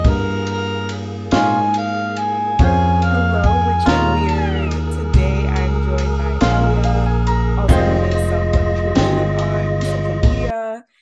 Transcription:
Already playing: A#3 G#4 D#5
0.04 G2, kick, ride
0.09 A#4
0.47 ride
0.52 A#4
0.89 ride
1.31 G#2 A#2 G#3 C#4 F4 G#5, snare, ride
1.74 F5, ride
2.16 G#5, ride
2.59 F2 C#4 F4 G#4 A#4 C5 G#5, kick, ride
3.02 F5, ride
3.44 G#5, kick, ride
3.86 D#2 A#2 G#3 C#4 F4 A#5, snare, ride
4.29 ride
4.71 ride
5.14 C#2, kick, ride
5.56 ride
5.98 ride
6.41 A#1 A#2 G#3 C#4 F4, snare, ride
6.84 F5, ride
7.06 G#5
7.27 A#5, ride
7.68 F1 F2 D#3 G#3 C4 D#4 F4 G#4 C5 D#5, kick, ride
8.11 ride
8.53 kick, ride
8.95 G1 F2 D#3 G#3 C4, snare, ride
9.39 ride
9.81 snare, ride
10.23 G#1, kick, ride

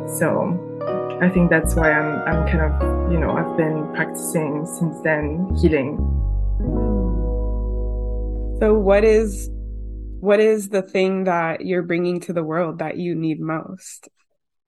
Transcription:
Already playing: A#2 D#3 C#4 D#4 A#4 B4
0.81 D5
0.87 F#4 D#5
1.36 A#1
1.64 A#1
1.77 F#5
1.84 A#4 F5
2.32 C#2 G#4 D#5
2.80 F3 B3 D#4 F4 C#5
3.22 G4
3.29 B3 G#4
5.22 D#2
5.50 D#2
5.99 C#2
6.19 G1
6.60 G#3 B3
6.67 G#1 D#4
6.72 F#4
6.76 B4

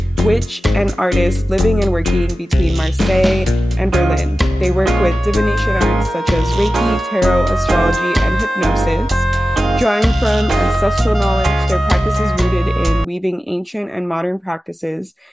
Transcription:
Already playing: F1
0.17 F1 F2 D#3 G#3 C4 F4, closed hi-hat, cabasa
0.42 closed hi-hat, cabasa
0.64 G#1 G#2, kick, cross-stick, closed hi-hat
0.88 closed hi-hat, cabasa
1.12 F#1 F#2 D#3 G#3 C4 F4, closed hi-hat, cabasa
1.35 closed hi-hat
1.58 F1 F2, closed hi-hat, cabasa
1.82 closed hi-hat
2.05 F1 F2 D#3 G#3 C4 F4, closed hi-hat, cabasa
2.29 closed hi-hat, cabasa
2.51 C2 C3, kick, closed hi-hat, long guiro
2.75 closed hi-hat, cabasa
2.99 F1 F2 D#3 G#3 C4 F4, snare, open hi-hat, cabasa
3.23 muted clean electric guitar stroke, snare, closed hi-hat
3.46 A#1 A#2, closed hi-hat, cabasa
3.71 closed hi-hat
3.93 C#2 C#3 F3 G#3 C#4 F4, closed hi-hat, cabasa
4.17 closed hi-hat, cabasa
4.39 C2 C3, kick, cross-stick, closed hi-hat
4.63 closed hi-hat, cabasa
4.86 A#1 A#2 F3 G#3 C#4 F4 C#5, cross-stick, closed hi-hat, cabasa
5.34 G#1 G#2 C5, closed hi-hat, cabasa
5.57 closed hi-hat
5.81 G#1 G#2 F3 G#3 C#4 F4 A#4, closed hi-hat, cabasa
6.05 closed hi-hat, cabasa
6.27 A#1 A#2, kick, cross-stick, closed hi-hat, long guiro
6.51 closed hi-hat, cabasa
6.74 F3 G#3 C#4 F4 C#5, open hi-hat, cabasa
6.99 closed hi-hat
7.22 F1 F2 D#5, closed hi-hat, cabasa
7.47 closed hi-hat
7.69 F1 D#3 G#3 C4 F4 C5, closed hi-hat, cabasa
7.93 closed hi-hat, cabasa
8.15 G#1, kick, cross-stick, closed hi-hat
8.39 closed hi-hat, cabasa
8.62 F#1 D#3 G#3 C4 F4 A#4, closed hi-hat, cabasa
9.09 F1 C5, closed hi-hat, cabasa
9.33 closed hi-hat
9.56 F1 D#3 G#3 C4 F4 F5, closed hi-hat, cabasa
9.80 closed hi-hat, cabasa
10.02 C2, kick, cross-stick, closed hi-hat, long guiro
10.26 closed hi-hat, cabasa
10.49 F1 D#3 G#3 C4 F4 D#5, open hi-hat, cabasa
10.74 muted clean electric guitar stroke, closed hi-hat
10.98 A#1 F5, closed hi-hat, cabasa
11.06 D#5
11.14 F5
11.22 closed hi-hat
11.44 C#2 F3 G#3 C#4 F4, closed hi-hat, cabasa
11.68 D#5, closed hi-hat, cabasa
11.90 C2, kick, cross-stick, closed hi-hat
12.14 closed hi-hat, cabasa
12.38 A#1 C#5, cross-stick, closed hi-hat, cabasa
12.85 G#1, closed hi-hat, cabasa

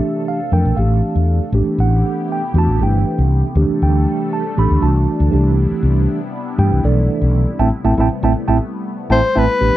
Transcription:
Already playing: C3 E3 A3 D4 G4 A4 E5
0.28 F5
0.52 F2 E3 A3 D4 A#4 G5
0.65 A#1
0.77 A1 E3 A3 D4 G4 F5
1.15 E2
1.52 A1 C3 E3 A3 B3 D4 E4 G4
1.66 muted fretless electric bass stroke
1.78 A1 F#5
2.32 G5
2.54 E2 E3 A3 D4 F#4
2.58 A5
2.67 A1
2.80 G1 E3 A3 D4 G4 G5
3.18 C2
3.55 D2 E3 G3 A3 D4 G4 A4
3.69 muted fretless electric bass stroke
3.82 D2 G5
4.33 A5
4.57 A1 E3 A3 D4 G4 B5
4.71 D2
4.82 C2 E3 A3 D4 F#4 A5
5.20 D2
5.31 C2 C3 E3 G3 A3 B3 D4 E4 G4
5.71 muted fretless electric bass stroke
5.83 C2
6.58 G2 E3 A3 D4 G4 G5
6.72 C2
6.84 B1 E3 A3 D4 A4 D5
7.22 B1
7.59 A1 G3 A3 B3 C4 E4 E5 G5 A5
7.84 A1 A3 C4 E4 E5 G5 A5
7.97 A1 A3 C4 E4 E5 G5 A5
8.23 A1 A3 C4 E4 E5 G5 A5
8.48 A1 A3 C4 E4 E5 G5 A5
9.10 A1 A3 C4 E4 C5 E5 G5 A5
9.35 A1 A3 C4 E4 B4 E5 G5 A5
9.60 A1 C3 E3 G3 A3 B3 D4 E4 G4

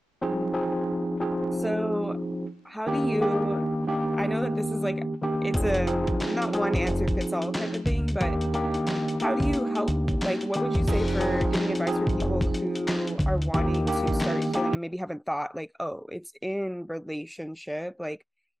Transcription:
0.21 F3 C4 D#4 G#4
0.53 F3 C4 D#4 G#4
1.20 F3 C4 D#4 G#4
2.87 D#3 A#3 D4 G4
3.20 D#3 A#3 D4 G4
3.87 D#3 A#3 D4 G4
5.22 D#3 A#3 D4 G4
5.54 F1 F3 C4 D#4 G#4, kick, closed hi-hat
5.74 closed hi-hat
5.87 F3 C4 D#4 G#4, closed hi-hat
6.07 kick, closed hi-hat
6.20 snare, clap, closed hi-hat
6.42 closed hi-hat
6.53 F3 C4 D#4 G#4, closed hi-hat
6.74 G#1, kick, closed hi-hat
6.87 F1, closed hi-hat
7.08 kick, closed hi-hat
7.21 closed hi-hat
7.42 closed hi-hat
7.54 snare, clap, closed hi-hat
7.74 closed hi-hat
7.86 D2, kick, closed hi-hat
8.08 closed hi-hat
8.20 D#2 D#3 A#3 D4 G4, kick, closed hi-hat
8.41 closed hi-hat
8.54 D#3 A#3 D4 G4, closed hi-hat
8.74 closed hi-hat
8.87 snare, clap, closed hi-hat
9.08 closed hi-hat
9.20 A#3 D4 D#4 G4, closed hi-hat
9.40 D2, kick, closed hi-hat
9.53 closed hi-hat
9.75 closed hi-hat
9.88 D2, closed hi-hat
10.08 kick, closed hi-hat
10.21 snare, clap, closed hi-hat
10.41 closed hi-hat
10.54 D#3 A#3 D4 G4, closed hi-hat
10.75 E2, kick, closed hi-hat
10.88 F1 F3 C4 D#4 G#4, kick, closed hi-hat, crash
11.08 closed hi-hat
11.19 F3 C4 D#4 G#4, closed hi-hat
11.41 kick, closed hi-hat
11.53 finger snap, snare, clap, closed hi-hat
11.75 closed hi-hat
11.86 F3 C4 D#4 G#4, closed hi-hat
12.07 G#1, kick, closed hi-hat
12.20 F1, closed hi-hat
12.41 kick, closed hi-hat
12.54 closed hi-hat
12.75 closed hi-hat
12.87 finger snap, snare, clap, closed hi-hat
13.07 closed hi-hat
13.19 D2, kick, closed hi-hat
13.42 closed hi-hat
13.53 D#2 D#3 A#3 D4 G4, kick, closed hi-hat
13.74 closed hi-hat
13.87 D#3 A#3 D4 G4, closed hi-hat
14.07 kick, closed hi-hat
14.20 finger snap, snare, clap, closed hi-hat
14.42 closed hi-hat
14.54 A#3 D4 D#4 G4, closed hi-hat

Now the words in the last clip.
mm. so how do you i know that this is like it's a um, not one answer fits all type of thing but how do you help like what would you say for giving advice for people who are wanting to start healing and maybe haven't thought like oh it's in relationship like